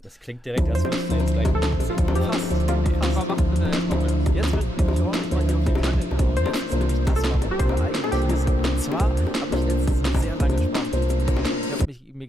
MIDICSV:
0, 0, Header, 1, 6, 480
1, 0, Start_track
1, 0, Key_signature, -1, "minor"
1, 0, Tempo, 350877
1, 789, Time_signature, 4, 2, 24, 8
1, 16218, End_track
2, 0, Start_track
2, 0, Title_t, "Synth pluck"
2, 0, Program_c, 0, 84
2, 1026, Note_on_c, 0, 72, 86
2, 1111, Note_off_c, 0, 72, 0
2, 1160, Note_on_c, 0, 72, 69
2, 1231, Note_off_c, 0, 72, 0
2, 2120, Note_on_c, 0, 69, 86
2, 2190, Note_off_c, 0, 69, 0
2, 2229, Note_on_c, 0, 69, 76
2, 2312, Note_off_c, 0, 69, 0
2, 2597, Note_on_c, 0, 65, 89
2, 2882, Note_off_c, 0, 65, 0
2, 2948, Note_on_c, 0, 67, 89
2, 3240, Note_off_c, 0, 67, 0
2, 3672, Note_on_c, 0, 65, 86
2, 4151, Note_off_c, 0, 65, 0
2, 8710, Note_on_c, 0, 72, 91
2, 8792, Note_off_c, 0, 72, 0
2, 8838, Note_on_c, 0, 72, 70
2, 8909, Note_off_c, 0, 72, 0
2, 9795, Note_on_c, 0, 69, 87
2, 9868, Note_off_c, 0, 69, 0
2, 9908, Note_on_c, 0, 69, 76
2, 9992, Note_off_c, 0, 69, 0
2, 10277, Note_on_c, 0, 67, 90
2, 10367, Note_off_c, 0, 67, 0
2, 10386, Note_on_c, 0, 72, 88
2, 10680, Note_off_c, 0, 72, 0
2, 10995, Note_on_c, 0, 69, 89
2, 11085, Note_off_c, 0, 69, 0
2, 11104, Note_on_c, 0, 67, 88
2, 11782, Note_off_c, 0, 67, 0
2, 16218, End_track
3, 0, Start_track
3, 0, Title_t, "Felt piano"
3, 0, Program_c, 1, 0
3, 768, Note_on_c, 1, 53, 74
3, 780, Note_on_c, 1, 62, 70
3, 793, Note_on_c, 1, 64, 71
3, 805, Note_on_c, 1, 72, 83
3, 1003, Control_c, 1, 64, 127
3, 1470, Note_off_c, 1, 53, 0
3, 1479, Note_off_c, 1, 62, 0
3, 1485, Note_off_c, 1, 64, 0
3, 1490, Note_on_c, 1, 53, 83
3, 1491, Note_off_c, 1, 72, 0
3, 1502, Note_on_c, 1, 62, 74
3, 1516, Note_on_c, 1, 64, 78
3, 1528, Note_on_c, 1, 72, 91
3, 2670, Note_off_c, 1, 53, 0
3, 2679, Note_off_c, 1, 62, 0
3, 2686, Note_off_c, 1, 64, 0
3, 2690, Note_on_c, 1, 53, 79
3, 2692, Note_off_c, 1, 72, 0
3, 2702, Note_on_c, 1, 62, 75
3, 2715, Note_on_c, 1, 64, 76
3, 2727, Note_on_c, 1, 72, 93
3, 3393, Note_off_c, 1, 53, 0
3, 3399, Note_off_c, 1, 62, 0
3, 3406, Note_off_c, 1, 64, 0
3, 3412, Note_off_c, 1, 72, 0
3, 3419, Note_on_c, 1, 53, 75
3, 3426, Note_on_c, 1, 62, 71
3, 3432, Note_on_c, 1, 64, 69
3, 3439, Note_on_c, 1, 72, 84
3, 3567, Note_off_c, 1, 53, 0
3, 3570, Note_off_c, 1, 62, 0
3, 3573, Note_off_c, 1, 64, 0
3, 3577, Note_off_c, 1, 72, 0
3, 3894, Note_on_c, 1, 53, 72
3, 3907, Note_on_c, 1, 62, 63
3, 3919, Note_on_c, 1, 64, 64
3, 3931, Note_on_c, 1, 72, 77
3, 4588, Note_off_c, 1, 53, 0
3, 4600, Note_off_c, 1, 62, 0
3, 4608, Note_off_c, 1, 64, 0
3, 4608, Note_on_c, 1, 53, 79
3, 4614, Note_off_c, 1, 72, 0
3, 4621, Note_on_c, 1, 62, 72
3, 4634, Note_on_c, 1, 64, 72
3, 4647, Note_on_c, 1, 72, 89
3, 5307, Note_off_c, 1, 53, 0
3, 5319, Note_off_c, 1, 62, 0
3, 5325, Note_off_c, 1, 64, 0
3, 5327, Note_on_c, 1, 53, 88
3, 5332, Note_off_c, 1, 72, 0
3, 5340, Note_on_c, 1, 62, 76
3, 5353, Note_on_c, 1, 64, 81
3, 5365, Note_on_c, 1, 72, 98
3, 6509, Note_off_c, 1, 53, 0
3, 6518, Note_off_c, 1, 62, 0
3, 6525, Note_off_c, 1, 64, 0
3, 6530, Note_on_c, 1, 53, 82
3, 6531, Note_off_c, 1, 72, 0
3, 6542, Note_on_c, 1, 62, 74
3, 6554, Note_on_c, 1, 64, 71
3, 6567, Note_on_c, 1, 72, 88
3, 7233, Note_off_c, 1, 53, 0
3, 7239, Note_off_c, 1, 62, 0
3, 7245, Note_off_c, 1, 64, 0
3, 7252, Note_off_c, 1, 72, 0
3, 7260, Note_on_c, 1, 53, 78
3, 7266, Note_on_c, 1, 62, 71
3, 7272, Note_on_c, 1, 64, 70
3, 7278, Note_on_c, 1, 72, 88
3, 7407, Note_off_c, 1, 53, 0
3, 7410, Note_off_c, 1, 62, 0
3, 7413, Note_off_c, 1, 64, 0
3, 7416, Note_off_c, 1, 72, 0
3, 7741, Note_on_c, 1, 53, 89
3, 7747, Note_on_c, 1, 62, 76
3, 7754, Note_on_c, 1, 64, 79
3, 7761, Note_on_c, 1, 72, 94
3, 7888, Note_off_c, 1, 53, 0
3, 7891, Note_off_c, 1, 62, 0
3, 7895, Note_off_c, 1, 64, 0
3, 7898, Note_off_c, 1, 72, 0
3, 8250, Control_c, 1, 64, 0
3, 8450, Note_on_c, 1, 58, 79
3, 8463, Note_on_c, 1, 62, 68
3, 8468, Control_c, 1, 64, 127
3, 8475, Note_on_c, 1, 65, 69
3, 8487, Note_on_c, 1, 72, 87
3, 9149, Note_off_c, 1, 58, 0
3, 9160, Note_off_c, 1, 62, 0
3, 9166, Note_off_c, 1, 65, 0
3, 9170, Note_on_c, 1, 58, 88
3, 9172, Note_off_c, 1, 72, 0
3, 9182, Note_on_c, 1, 62, 79
3, 9195, Note_on_c, 1, 65, 83
3, 9206, Note_on_c, 1, 72, 91
3, 10353, Note_off_c, 1, 58, 0
3, 10359, Note_off_c, 1, 62, 0
3, 10366, Note_off_c, 1, 65, 0
3, 10371, Note_off_c, 1, 72, 0
3, 10374, Note_on_c, 1, 58, 84
3, 10385, Note_on_c, 1, 62, 76
3, 10398, Note_on_c, 1, 65, 75
3, 10410, Note_on_c, 1, 72, 92
3, 11075, Note_off_c, 1, 58, 0
3, 11081, Note_off_c, 1, 62, 0
3, 11087, Note_off_c, 1, 65, 0
3, 11093, Note_off_c, 1, 72, 0
3, 11100, Note_on_c, 1, 58, 77
3, 11107, Note_on_c, 1, 62, 71
3, 11111, Note_on_c, 1, 65, 72
3, 11119, Note_on_c, 1, 72, 88
3, 11247, Note_off_c, 1, 58, 0
3, 11251, Note_off_c, 1, 62, 0
3, 11253, Note_off_c, 1, 65, 0
3, 11257, Note_off_c, 1, 72, 0
3, 11570, Note_on_c, 1, 58, 73
3, 11582, Note_on_c, 1, 62, 68
3, 11595, Note_on_c, 1, 65, 68
3, 11608, Note_on_c, 1, 72, 79
3, 12270, Note_off_c, 1, 58, 0
3, 12279, Note_off_c, 1, 62, 0
3, 12286, Note_off_c, 1, 65, 0
3, 12291, Note_on_c, 1, 58, 84
3, 12292, Note_off_c, 1, 72, 0
3, 12304, Note_on_c, 1, 62, 73
3, 12317, Note_on_c, 1, 65, 73
3, 12329, Note_on_c, 1, 72, 92
3, 12989, Note_off_c, 1, 58, 0
3, 13000, Note_off_c, 1, 62, 0
3, 13007, Note_off_c, 1, 65, 0
3, 13009, Note_on_c, 1, 58, 88
3, 13013, Note_off_c, 1, 72, 0
3, 13023, Note_on_c, 1, 62, 83
3, 13035, Note_on_c, 1, 65, 84
3, 13047, Note_on_c, 1, 72, 98
3, 14187, Note_off_c, 1, 58, 0
3, 14200, Note_off_c, 1, 62, 0
3, 14206, Note_off_c, 1, 65, 0
3, 14208, Note_on_c, 1, 58, 83
3, 14212, Note_off_c, 1, 72, 0
3, 14221, Note_on_c, 1, 62, 79
3, 14234, Note_on_c, 1, 65, 73
3, 14245, Note_on_c, 1, 72, 92
3, 14912, Note_off_c, 1, 58, 0
3, 14919, Note_off_c, 1, 62, 0
3, 14925, Note_off_c, 1, 65, 0
3, 14931, Note_off_c, 1, 72, 0
3, 14940, Note_on_c, 1, 58, 77
3, 14946, Note_on_c, 1, 62, 72
3, 14952, Note_on_c, 1, 65, 71
3, 14958, Note_on_c, 1, 72, 91
3, 15088, Note_off_c, 1, 58, 0
3, 15090, Note_off_c, 1, 62, 0
3, 15094, Note_off_c, 1, 65, 0
3, 15096, Note_off_c, 1, 72, 0
3, 15418, Note_on_c, 1, 58, 90
3, 15425, Note_on_c, 1, 62, 83
3, 15430, Note_on_c, 1, 65, 82
3, 15438, Note_on_c, 1, 72, 99
3, 15566, Note_off_c, 1, 58, 0
3, 15570, Note_off_c, 1, 62, 0
3, 15572, Note_off_c, 1, 65, 0
3, 15576, Note_off_c, 1, 72, 0
3, 16130, Note_on_c, 1, 53, 82
3, 16142, Note_on_c, 1, 62, 73
3, 16155, Note_on_c, 1, 64, 74
3, 16167, Note_on_c, 1, 72, 88
3, 16168, Control_c, 1, 64, 0
3, 16218, Note_off_c, 1, 53, 0
3, 16218, Note_off_c, 1, 62, 0
3, 16218, Note_off_c, 1, 64, 0
3, 16218, Note_off_c, 1, 72, 0
3, 16218, End_track
4, 0, Start_track
4, 0, Title_t, "Sub bass"
4, 0, Program_c, 2, 38
4, 790, Note_on_c, 2, 38, 98
4, 1029, Note_on_c, 2, 41, 85
4, 1050, Note_off_c, 2, 38, 0
4, 1146, Note_off_c, 2, 41, 0
4, 1509, Note_on_c, 2, 38, 77
4, 2468, Note_on_c, 2, 33, 74
4, 2489, Note_off_c, 2, 38, 0
4, 2585, Note_off_c, 2, 33, 0
4, 2710, Note_on_c, 2, 38, 90
4, 2949, Note_on_c, 2, 41, 85
4, 2969, Note_off_c, 2, 38, 0
4, 3066, Note_off_c, 2, 41, 0
4, 3429, Note_on_c, 2, 38, 77
4, 4372, Note_off_c, 2, 38, 0
4, 4631, Note_on_c, 2, 38, 97
4, 4869, Note_on_c, 2, 41, 86
4, 4890, Note_off_c, 2, 38, 0
4, 4986, Note_off_c, 2, 41, 0
4, 5350, Note_on_c, 2, 38, 80
4, 6310, Note_on_c, 2, 33, 77
4, 6331, Note_off_c, 2, 38, 0
4, 6426, Note_off_c, 2, 33, 0
4, 6551, Note_on_c, 2, 38, 91
4, 6790, Note_on_c, 2, 41, 82
4, 6810, Note_off_c, 2, 38, 0
4, 6906, Note_off_c, 2, 41, 0
4, 7271, Note_on_c, 2, 38, 83
4, 7751, Note_on_c, 2, 36, 90
4, 7771, Note_off_c, 2, 38, 0
4, 8213, Note_off_c, 2, 36, 0
4, 8361, Note_on_c, 2, 36, 85
4, 8460, Note_off_c, 2, 36, 0
4, 8471, Note_on_c, 2, 36, 97
4, 8710, Note_on_c, 2, 41, 82
4, 8730, Note_off_c, 2, 36, 0
4, 8826, Note_off_c, 2, 41, 0
4, 9190, Note_on_c, 2, 36, 83
4, 10150, Note_on_c, 2, 31, 78
4, 10170, Note_off_c, 2, 36, 0
4, 10266, Note_off_c, 2, 31, 0
4, 10391, Note_on_c, 2, 36, 97
4, 10629, Note_on_c, 2, 41, 82
4, 10650, Note_off_c, 2, 36, 0
4, 10746, Note_off_c, 2, 41, 0
4, 11109, Note_on_c, 2, 36, 79
4, 12052, Note_off_c, 2, 36, 0
4, 12310, Note_on_c, 2, 36, 99
4, 12548, Note_on_c, 2, 41, 88
4, 12568, Note_off_c, 2, 36, 0
4, 12665, Note_off_c, 2, 41, 0
4, 13030, Note_on_c, 2, 36, 81
4, 13988, Note_on_c, 2, 31, 78
4, 14009, Note_off_c, 2, 36, 0
4, 14105, Note_off_c, 2, 31, 0
4, 14229, Note_on_c, 2, 36, 95
4, 14468, Note_on_c, 2, 41, 85
4, 14489, Note_off_c, 2, 36, 0
4, 14585, Note_off_c, 2, 41, 0
4, 14948, Note_on_c, 2, 36, 81
4, 15421, Note_off_c, 2, 36, 0
4, 15429, Note_on_c, 2, 36, 81
4, 15669, Note_off_c, 2, 36, 0
4, 16149, Note_on_c, 2, 38, 99
4, 16218, Note_off_c, 2, 38, 0
4, 16218, End_track
5, 0, Start_track
5, 0, Title_t, "Reverse cymbal"
5, 0, Program_c, 3, 119
5, 15187, Note_on_c, 3, 60, 60
5, 16149, Note_off_c, 3, 60, 0
5, 16218, End_track
6, 0, Start_track
6, 0, Title_t, "Drums"
6, 787, Note_on_c, 9, 42, 87
6, 788, Note_on_c, 9, 60, 42
6, 789, Note_on_c, 9, 36, 110
6, 924, Note_off_c, 9, 42, 0
6, 925, Note_off_c, 9, 60, 0
6, 926, Note_off_c, 9, 36, 0
6, 1026, Note_on_c, 9, 42, 64
6, 1160, Note_on_c, 9, 60, 62
6, 1163, Note_off_c, 9, 42, 0
6, 1267, Note_on_c, 9, 38, 111
6, 1267, Note_on_c, 9, 42, 85
6, 1297, Note_off_c, 9, 60, 0
6, 1404, Note_off_c, 9, 38, 0
6, 1404, Note_off_c, 9, 42, 0
6, 1507, Note_on_c, 9, 42, 64
6, 1636, Note_off_c, 9, 42, 0
6, 1636, Note_on_c, 9, 42, 33
6, 1644, Note_on_c, 9, 60, 52
6, 1746, Note_off_c, 9, 42, 0
6, 1746, Note_on_c, 9, 42, 89
6, 1781, Note_off_c, 9, 60, 0
6, 1883, Note_off_c, 9, 42, 0
6, 1984, Note_on_c, 9, 60, 77
6, 1987, Note_on_c, 9, 42, 64
6, 1990, Note_on_c, 9, 36, 92
6, 2121, Note_off_c, 9, 60, 0
6, 2124, Note_off_c, 9, 42, 0
6, 2127, Note_off_c, 9, 36, 0
6, 2227, Note_on_c, 9, 38, 109
6, 2227, Note_on_c, 9, 42, 89
6, 2359, Note_on_c, 9, 36, 57
6, 2364, Note_off_c, 9, 38, 0
6, 2364, Note_off_c, 9, 42, 0
6, 2462, Note_on_c, 9, 60, 51
6, 2467, Note_on_c, 9, 42, 63
6, 2496, Note_off_c, 9, 36, 0
6, 2599, Note_off_c, 9, 60, 0
6, 2604, Note_off_c, 9, 42, 0
6, 2707, Note_on_c, 9, 42, 82
6, 2710, Note_on_c, 9, 36, 115
6, 2844, Note_off_c, 9, 42, 0
6, 2847, Note_off_c, 9, 36, 0
6, 2847, Note_on_c, 9, 60, 75
6, 2947, Note_on_c, 9, 42, 65
6, 2984, Note_off_c, 9, 60, 0
6, 3083, Note_off_c, 9, 42, 0
6, 3188, Note_on_c, 9, 38, 112
6, 3188, Note_on_c, 9, 42, 85
6, 3317, Note_on_c, 9, 60, 49
6, 3324, Note_off_c, 9, 38, 0
6, 3324, Note_off_c, 9, 42, 0
6, 3427, Note_on_c, 9, 42, 58
6, 3454, Note_off_c, 9, 60, 0
6, 3557, Note_off_c, 9, 42, 0
6, 3557, Note_on_c, 9, 42, 31
6, 3667, Note_off_c, 9, 42, 0
6, 3667, Note_on_c, 9, 42, 85
6, 3676, Note_on_c, 9, 60, 78
6, 3804, Note_off_c, 9, 42, 0
6, 3813, Note_off_c, 9, 60, 0
6, 3908, Note_on_c, 9, 42, 61
6, 3910, Note_on_c, 9, 36, 93
6, 4045, Note_off_c, 9, 42, 0
6, 4047, Note_off_c, 9, 36, 0
6, 4142, Note_on_c, 9, 60, 46
6, 4148, Note_on_c, 9, 38, 118
6, 4148, Note_on_c, 9, 42, 83
6, 4279, Note_off_c, 9, 60, 0
6, 4285, Note_off_c, 9, 38, 0
6, 4285, Note_off_c, 9, 42, 0
6, 4389, Note_on_c, 9, 42, 58
6, 4510, Note_on_c, 9, 60, 72
6, 4525, Note_off_c, 9, 42, 0
6, 4627, Note_on_c, 9, 42, 81
6, 4630, Note_on_c, 9, 36, 116
6, 4647, Note_off_c, 9, 60, 0
6, 4764, Note_off_c, 9, 42, 0
6, 4767, Note_off_c, 9, 36, 0
6, 4868, Note_on_c, 9, 42, 62
6, 4997, Note_on_c, 9, 60, 45
6, 5005, Note_off_c, 9, 42, 0
6, 5106, Note_on_c, 9, 38, 114
6, 5106, Note_on_c, 9, 42, 82
6, 5134, Note_off_c, 9, 60, 0
6, 5243, Note_off_c, 9, 38, 0
6, 5243, Note_off_c, 9, 42, 0
6, 5348, Note_on_c, 9, 42, 59
6, 5357, Note_on_c, 9, 60, 76
6, 5477, Note_off_c, 9, 42, 0
6, 5477, Note_on_c, 9, 42, 31
6, 5494, Note_off_c, 9, 60, 0
6, 5588, Note_off_c, 9, 42, 0
6, 5588, Note_on_c, 9, 42, 83
6, 5725, Note_off_c, 9, 42, 0
6, 5828, Note_on_c, 9, 42, 59
6, 5828, Note_on_c, 9, 60, 50
6, 5831, Note_on_c, 9, 36, 100
6, 5965, Note_off_c, 9, 42, 0
6, 5965, Note_off_c, 9, 60, 0
6, 5967, Note_off_c, 9, 36, 0
6, 6068, Note_on_c, 9, 38, 114
6, 6068, Note_on_c, 9, 42, 83
6, 6200, Note_on_c, 9, 36, 60
6, 6202, Note_on_c, 9, 60, 72
6, 6205, Note_off_c, 9, 38, 0
6, 6205, Note_off_c, 9, 42, 0
6, 6309, Note_on_c, 9, 42, 61
6, 6337, Note_off_c, 9, 36, 0
6, 6339, Note_off_c, 9, 60, 0
6, 6446, Note_off_c, 9, 42, 0
6, 6550, Note_on_c, 9, 42, 81
6, 6551, Note_on_c, 9, 36, 112
6, 6680, Note_on_c, 9, 60, 53
6, 6687, Note_off_c, 9, 36, 0
6, 6687, Note_off_c, 9, 42, 0
6, 6790, Note_on_c, 9, 42, 62
6, 6817, Note_off_c, 9, 60, 0
6, 6926, Note_off_c, 9, 42, 0
6, 7029, Note_on_c, 9, 38, 111
6, 7029, Note_on_c, 9, 42, 79
6, 7033, Note_on_c, 9, 60, 67
6, 7159, Note_off_c, 9, 42, 0
6, 7159, Note_on_c, 9, 42, 33
6, 7166, Note_off_c, 9, 38, 0
6, 7170, Note_off_c, 9, 60, 0
6, 7269, Note_off_c, 9, 42, 0
6, 7269, Note_on_c, 9, 42, 59
6, 7398, Note_off_c, 9, 42, 0
6, 7398, Note_on_c, 9, 42, 30
6, 7508, Note_off_c, 9, 42, 0
6, 7508, Note_on_c, 9, 42, 84
6, 7508, Note_on_c, 9, 60, 45
6, 7645, Note_off_c, 9, 42, 0
6, 7645, Note_off_c, 9, 60, 0
6, 7749, Note_on_c, 9, 42, 60
6, 7751, Note_on_c, 9, 36, 96
6, 7872, Note_on_c, 9, 60, 80
6, 7885, Note_off_c, 9, 42, 0
6, 7887, Note_off_c, 9, 36, 0
6, 7988, Note_on_c, 9, 38, 117
6, 7988, Note_on_c, 9, 42, 81
6, 8009, Note_off_c, 9, 60, 0
6, 8119, Note_on_c, 9, 36, 60
6, 8125, Note_off_c, 9, 38, 0
6, 8125, Note_off_c, 9, 42, 0
6, 8228, Note_on_c, 9, 42, 57
6, 8256, Note_off_c, 9, 36, 0
6, 8361, Note_on_c, 9, 60, 46
6, 8365, Note_off_c, 9, 42, 0
6, 8468, Note_off_c, 9, 60, 0
6, 8468, Note_on_c, 9, 42, 81
6, 8468, Note_on_c, 9, 60, 50
6, 8471, Note_on_c, 9, 36, 110
6, 8605, Note_off_c, 9, 42, 0
6, 8605, Note_off_c, 9, 60, 0
6, 8607, Note_off_c, 9, 36, 0
6, 8709, Note_on_c, 9, 42, 61
6, 8834, Note_on_c, 9, 60, 76
6, 8846, Note_off_c, 9, 42, 0
6, 8949, Note_on_c, 9, 38, 113
6, 8949, Note_on_c, 9, 42, 81
6, 8971, Note_off_c, 9, 60, 0
6, 9086, Note_off_c, 9, 38, 0
6, 9086, Note_off_c, 9, 42, 0
6, 9189, Note_on_c, 9, 42, 61
6, 9314, Note_on_c, 9, 60, 48
6, 9319, Note_off_c, 9, 42, 0
6, 9319, Note_on_c, 9, 42, 31
6, 9430, Note_off_c, 9, 42, 0
6, 9430, Note_on_c, 9, 42, 87
6, 9451, Note_off_c, 9, 60, 0
6, 9567, Note_off_c, 9, 42, 0
6, 9670, Note_on_c, 9, 42, 58
6, 9671, Note_on_c, 9, 36, 95
6, 9677, Note_on_c, 9, 60, 74
6, 9807, Note_off_c, 9, 36, 0
6, 9807, Note_off_c, 9, 42, 0
6, 9814, Note_off_c, 9, 60, 0
6, 9909, Note_on_c, 9, 38, 113
6, 9909, Note_on_c, 9, 42, 80
6, 10040, Note_on_c, 9, 36, 59
6, 10045, Note_off_c, 9, 38, 0
6, 10045, Note_off_c, 9, 42, 0
6, 10148, Note_on_c, 9, 60, 52
6, 10149, Note_on_c, 9, 42, 61
6, 10177, Note_off_c, 9, 36, 0
6, 10285, Note_off_c, 9, 60, 0
6, 10286, Note_off_c, 9, 42, 0
6, 10390, Note_on_c, 9, 42, 82
6, 10391, Note_on_c, 9, 36, 108
6, 10524, Note_on_c, 9, 60, 70
6, 10527, Note_off_c, 9, 36, 0
6, 10527, Note_off_c, 9, 42, 0
6, 10631, Note_on_c, 9, 42, 65
6, 10661, Note_off_c, 9, 60, 0
6, 10768, Note_off_c, 9, 42, 0
6, 10870, Note_on_c, 9, 38, 104
6, 10870, Note_on_c, 9, 42, 88
6, 10998, Note_on_c, 9, 60, 45
6, 11007, Note_off_c, 9, 38, 0
6, 11007, Note_off_c, 9, 42, 0
6, 11110, Note_on_c, 9, 42, 63
6, 11135, Note_off_c, 9, 60, 0
6, 11239, Note_off_c, 9, 42, 0
6, 11239, Note_on_c, 9, 42, 32
6, 11344, Note_on_c, 9, 60, 64
6, 11350, Note_off_c, 9, 42, 0
6, 11350, Note_on_c, 9, 42, 83
6, 11481, Note_off_c, 9, 60, 0
6, 11487, Note_off_c, 9, 42, 0
6, 11590, Note_on_c, 9, 36, 88
6, 11590, Note_on_c, 9, 42, 59
6, 11727, Note_off_c, 9, 36, 0
6, 11727, Note_off_c, 9, 42, 0
6, 11816, Note_on_c, 9, 60, 44
6, 11830, Note_on_c, 9, 38, 108
6, 11830, Note_on_c, 9, 42, 85
6, 11952, Note_off_c, 9, 60, 0
6, 11967, Note_off_c, 9, 38, 0
6, 11967, Note_off_c, 9, 42, 0
6, 12069, Note_on_c, 9, 42, 60
6, 12198, Note_on_c, 9, 60, 70
6, 12206, Note_off_c, 9, 42, 0
6, 12309, Note_on_c, 9, 36, 110
6, 12309, Note_on_c, 9, 42, 89
6, 12334, Note_off_c, 9, 60, 0
6, 12445, Note_off_c, 9, 42, 0
6, 12446, Note_off_c, 9, 36, 0
6, 12548, Note_on_c, 9, 42, 68
6, 12678, Note_on_c, 9, 60, 46
6, 12685, Note_off_c, 9, 42, 0
6, 12787, Note_on_c, 9, 38, 109
6, 12787, Note_on_c, 9, 42, 91
6, 12815, Note_off_c, 9, 60, 0
6, 12924, Note_off_c, 9, 38, 0
6, 12924, Note_off_c, 9, 42, 0
6, 13027, Note_on_c, 9, 42, 62
6, 13030, Note_on_c, 9, 60, 71
6, 13157, Note_off_c, 9, 42, 0
6, 13157, Note_on_c, 9, 42, 33
6, 13166, Note_off_c, 9, 60, 0
6, 13267, Note_off_c, 9, 42, 0
6, 13267, Note_on_c, 9, 42, 89
6, 13404, Note_off_c, 9, 42, 0
6, 13508, Note_on_c, 9, 42, 64
6, 13508, Note_on_c, 9, 60, 51
6, 13509, Note_on_c, 9, 36, 92
6, 13645, Note_off_c, 9, 42, 0
6, 13645, Note_off_c, 9, 60, 0
6, 13646, Note_off_c, 9, 36, 0
6, 13749, Note_on_c, 9, 38, 107
6, 13749, Note_on_c, 9, 42, 91
6, 13878, Note_on_c, 9, 36, 55
6, 13879, Note_on_c, 9, 60, 77
6, 13885, Note_off_c, 9, 38, 0
6, 13885, Note_off_c, 9, 42, 0
6, 13987, Note_on_c, 9, 42, 61
6, 14015, Note_off_c, 9, 36, 0
6, 14016, Note_off_c, 9, 60, 0
6, 14124, Note_off_c, 9, 42, 0
6, 14227, Note_on_c, 9, 42, 89
6, 14229, Note_on_c, 9, 36, 114
6, 14358, Note_off_c, 9, 42, 0
6, 14358, Note_on_c, 9, 42, 39
6, 14358, Note_on_c, 9, 60, 47
6, 14366, Note_off_c, 9, 36, 0
6, 14468, Note_off_c, 9, 42, 0
6, 14468, Note_on_c, 9, 42, 67
6, 14494, Note_off_c, 9, 60, 0
6, 14605, Note_off_c, 9, 42, 0
6, 14708, Note_on_c, 9, 38, 112
6, 14708, Note_on_c, 9, 42, 93
6, 14708, Note_on_c, 9, 60, 66
6, 14837, Note_off_c, 9, 42, 0
6, 14837, Note_on_c, 9, 42, 37
6, 14844, Note_off_c, 9, 60, 0
6, 14845, Note_off_c, 9, 38, 0
6, 14948, Note_off_c, 9, 42, 0
6, 14948, Note_on_c, 9, 42, 66
6, 15078, Note_off_c, 9, 42, 0
6, 15078, Note_on_c, 9, 42, 34
6, 15181, Note_on_c, 9, 60, 43
6, 15188, Note_off_c, 9, 42, 0
6, 15188, Note_on_c, 9, 42, 92
6, 15317, Note_off_c, 9, 42, 0
6, 15317, Note_on_c, 9, 42, 34
6, 15318, Note_off_c, 9, 60, 0
6, 15427, Note_off_c, 9, 42, 0
6, 15427, Note_on_c, 9, 42, 65
6, 15429, Note_on_c, 9, 36, 96
6, 15548, Note_on_c, 9, 60, 80
6, 15557, Note_on_c, 9, 38, 33
6, 15564, Note_off_c, 9, 42, 0
6, 15566, Note_off_c, 9, 36, 0
6, 15668, Note_off_c, 9, 38, 0
6, 15668, Note_on_c, 9, 38, 108
6, 15668, Note_on_c, 9, 42, 96
6, 15685, Note_off_c, 9, 60, 0
6, 15805, Note_off_c, 9, 38, 0
6, 15805, Note_off_c, 9, 42, 0
6, 15909, Note_on_c, 9, 42, 64
6, 16043, Note_on_c, 9, 60, 44
6, 16046, Note_off_c, 9, 42, 0
6, 16145, Note_off_c, 9, 60, 0
6, 16145, Note_on_c, 9, 60, 46
6, 16148, Note_on_c, 9, 42, 90
6, 16149, Note_on_c, 9, 36, 109
6, 16218, Note_off_c, 9, 36, 0
6, 16218, Note_off_c, 9, 42, 0
6, 16218, Note_off_c, 9, 60, 0
6, 16218, End_track
0, 0, End_of_file